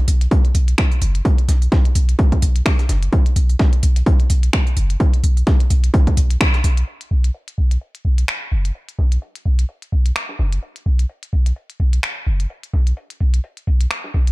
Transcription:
0.08 B1, closed hi-hat, open hi-hat
0.21 closed hi-hat
0.31 kick, closed hi-hat
0.45 closed hi-hat
0.55 B1, closed hi-hat, open hi-hat
0.68 closed hi-hat
0.78 finger snap, kick, snare, closed hi-hat
0.92 open hi-hat
1.02 F#1, closed hi-hat, open hi-hat
1.15 closed hi-hat
1.25 kick, closed hi-hat
1.38 closed hi-hat
1.49 B1, snare, closed hi-hat, open hi-hat
1.62 open hi-hat
1.72 kick, snare, closed hi-hat
1.85 closed hi-hat
1.95 B1, closed hi-hat, open hi-hat
2.09 closed hi-hat
2.19 kick, closed hi-hat
2.32 kick, closed hi-hat
2.42 B1, closed hi-hat, open hi-hat
2.56 closed hi-hat
2.66 finger snap, kick, snare, open hi-hat
2.79 snare, open hi-hat
2.89 F#1, snare, closed hi-hat, open hi-hat
3.03 closed hi-hat
3.13 kick, closed hi-hat
3.26 closed hi-hat
3.36 B1, closed hi-hat, open hi-hat
3.49 open hi-hat
3.59 kick, snare, closed hi-hat
3.73 closed hi-hat
3.83 B1, closed hi-hat, open hi-hat
3.96 closed hi-hat
4.06 kick, closed hi-hat
4.20 closed hi-hat
4.30 B1, closed hi-hat, open hi-hat
4.43 closed hi-hat
4.53 finger snap, kick
4.67 open hi-hat
4.77 F#1, open hi-hat
4.90 closed hi-hat
5.00 kick, closed hi-hat
5.14 closed hi-hat
5.24 B1, open hi-hat
5.37 open hi-hat
5.47 kick, snare, closed hi-hat
5.60 closed hi-hat
5.70 B1, closed hi-hat, open hi-hat
5.84 closed hi-hat
5.94 kick, closed hi-hat
6.07 kick, closed hi-hat
6.17 B1, closed hi-hat, open hi-hat
6.30 closed hi-hat
6.41 finger snap, kick, snare, open hi-hat
6.54 snare, open hi-hat
6.64 B1, snare, closed hi-hat, open hi-hat
6.77 closed hi-hat
6.87 closed hi-hat
7.01 closed hi-hat
7.11 B1, closed hi-hat
7.24 closed hi-hat
7.34 closed hi-hat
7.48 closed hi-hat
7.58 B1, closed hi-hat
7.71 closed hi-hat
7.81 closed hi-hat
7.95 closed hi-hat
8.05 B1, closed hi-hat
8.18 closed hi-hat
8.28 finger snap, closed hi-hat
8.52 F#1, closed hi-hat
8.65 closed hi-hat
8.75 closed hi-hat
8.89 closed hi-hat
8.99 B1, snare, closed hi-hat
9.12 closed hi-hat
9.22 closed hi-hat
9.35 closed hi-hat
9.45 B1, closed hi-hat
9.59 closed hi-hat
9.69 closed hi-hat
9.82 closed hi-hat
9.92 B1, closed hi-hat
10.06 closed hi-hat
10.16 finger snap, open hi-hat
10.29 snare
10.39 F#1, snare, closed hi-hat
10.53 closed hi-hat
10.63 closed hi-hat
10.76 closed hi-hat
10.86 B1, closed hi-hat
10.99 closed hi-hat
11.09 closed hi-hat
11.23 closed hi-hat
11.33 B1, closed hi-hat
11.46 closed hi-hat
11.56 closed hi-hat
11.70 closed hi-hat
11.80 B1, closed hi-hat
11.93 closed hi-hat
12.03 finger snap, closed hi-hat
12.27 F#1, closed hi-hat
12.40 closed hi-hat
12.50 closed hi-hat
12.63 closed hi-hat
12.73 B1, snare, closed hi-hat
12.87 closed hi-hat
12.97 closed hi-hat
13.10 closed hi-hat
13.20 B1, closed hi-hat
13.34 closed hi-hat
13.44 closed hi-hat
13.57 closed hi-hat
13.67 B1, closed hi-hat
13.81 closed hi-hat
13.91 finger snap, open hi-hat
14.04 snare
14.14 B1, snare, closed hi-hat
14.27 closed hi-hat

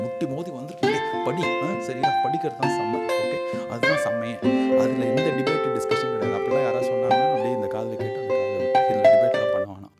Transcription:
Already playing: A3 C4 F4 C5
0.83 D3 F4 A4
1.13 F4
1.43 F4 C5
1.73 A3
2.03 G5
2.63 D3 F4 A5
2.93 A4
3.09 C5
3.23 F4
3.53 A3
3.83 D5
4.42 A2 A3 C4 G4 C5
4.72 C5
5.02 G4
5.17 C5
5.32 A3
5.47 A4
5.91 A4
6.21 A2 G4
6.51 C5
6.81 G4
7.09 A3 G5
7.40 A5
7.99 A2 G4
8.30 C5
8.59 G4
8.75 G5
8.90 A3
9.04 E5
9.34 D5

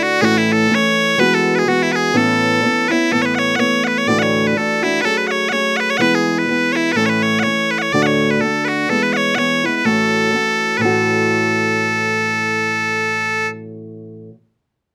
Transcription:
Already playing: D3 A3 D4 E4
0.03 F#4
0.21 A2 E3 A3 C#4 E4 F#4 G#4
0.38 E4
0.52 A4
0.69 E3 A3 C#4 E4
0.75 C#5
1.18 E3 G#3 B3 F#4 B4
1.34 A4
1.55 G#4 B4
1.66 E3 G#3 B3 F#4
1.83 E4
1.92 G#4 B4
2.13 A2 E3 B3 C#4 E4 A4
2.63 E3 B3 C#4 E4
2.88 C#4 E4 B4
2.92 B3
3.11 A2 E3 A3 B3 E4 A4
3.22 B4 C#5
3.35 C#5 F#5
3.56 E3 B3 F#5
3.60 A3 E4 C#5
3.84 B4 F#5
3.98 C#5
4.07 D2 A2 E3 A3 D4 F#4 D5
4.19 C#5 F#5
4.47 B4
4.56 E3 A3 D4 F#4 A4
4.82 E3 A3 D4 E4 F#4
5.01 F#3 A3 C#4 A4 B4
5.05 G#4
5.17 B4
5.27 C#5 F#5
5.49 F#3 A3 C#4 C#5 F#5
5.54 G#4
5.77 B4 F#5
5.90 C#5
5.97 E3 G#3 B3 B4 F#5
6.02 E4
6.15 G#4
6.38 B4
6.48 E3 G#3 B3 E4 B4
6.72 E4 C#5
6.92 A2 A4 B4
6.97 E3 A3 C#4 E4
7.06 B4 C#5
7.22 C#5
7.39 C#5 F#5
7.44 E3 A3 C#4 E4
7.71 B4
7.78 C#5 F#5
7.92 D2 A2 D3 A3 D4 F#4 D5
8.02 C#5 F#5
8.30 B4
8.41 D3 A3 D4 F#4 A4
8.65 F#4 B4
8.89 E3 G#3 B3 E4 A4
9.03 B4
9.13 C#5 F#5
9.35 E3 G#3 B3 C#5 F#5
9.40 E4
9.64 G#3 B3 E4 B4
9.76 B4
9.84 A2 E3 A3 C#4 F#4 A4
10.31 E3 A3 C#4 F#4
10.77 A2 E3 B4
10.81 A3 C#4 F#4 A4

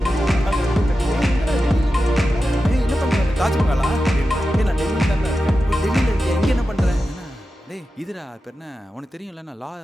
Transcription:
0.05 A#1 D4 F4 G4, open hi-hat, high woodblock
0.17 closed hi-hat
0.29 kick, clap, closed hi-hat
0.41 closed hi-hat
0.52 open hi-hat, high woodblock
0.64 closed hi-hat
0.76 A#1 D4 F4 A#4, kick, closed hi-hat
0.88 closed hi-hat
1.00 open hi-hat
1.12 closed hi-hat
1.23 D4 F4 A#4, kick, clap, closed hi-hat
1.35 closed hi-hat
1.47 A#1 D4 F4 A#4, open hi-hat
1.59 closed hi-hat
1.71 kick, closed hi-hat
1.83 closed hi-hat
1.94 open hi-hat, high woodblock
2.06 closed hi-hat
2.18 kick, clap, closed hi-hat
2.30 A#1 D4 F4 A#4, closed hi-hat
2.41 A#1 D4 F4 C5, open hi-hat
2.53 closed hi-hat
2.65 D#2 D#4 G4 A#4, kick, closed hi-hat
2.77 closed hi-hat
2.89 open hi-hat
3.01 closed hi-hat
3.12 D#2 D#4 G4 C5, kick, clap, closed hi-hat
3.24 closed hi-hat
3.36 D#2 D#4 G4 A#4, open hi-hat
3.48 closed hi-hat
3.60 kick, closed hi-hat, high woodblock
3.71 D#2 D#4 G4 A#4, closed hi-hat
3.83 D#2 D#4 G4 A#4, open hi-hat, high woodblock
3.95 closed hi-hat
4.07 kick, clap, closed hi-hat
4.19 closed hi-hat
4.31 open hi-hat, high woodblock
4.42 closed hi-hat
4.54 D#2 D#4 G4 A#4, kick, closed hi-hat
4.66 closed hi-hat
4.78 open hi-hat
4.90 closed hi-hat
5.01 D#2 D#4 G4 A#4, kick, clap, closed hi-hat
5.13 closed hi-hat
5.25 D#2 D#4 G4 A#4, open hi-hat
5.37 closed hi-hat
5.49 kick, closed hi-hat
5.61 closed hi-hat
5.72 open hi-hat, high woodblock
5.84 closed hi-hat
5.96 kick, clap, closed hi-hat
6.08 D#2 D#4 G4 A#4, closed hi-hat
6.19 D#2 D#4 G4 C5, open hi-hat
6.31 closed hi-hat
6.43 A#1 D4 F4 A#4, kick, snare
6.78 A#1 D4 F4 A#4, kick, crash

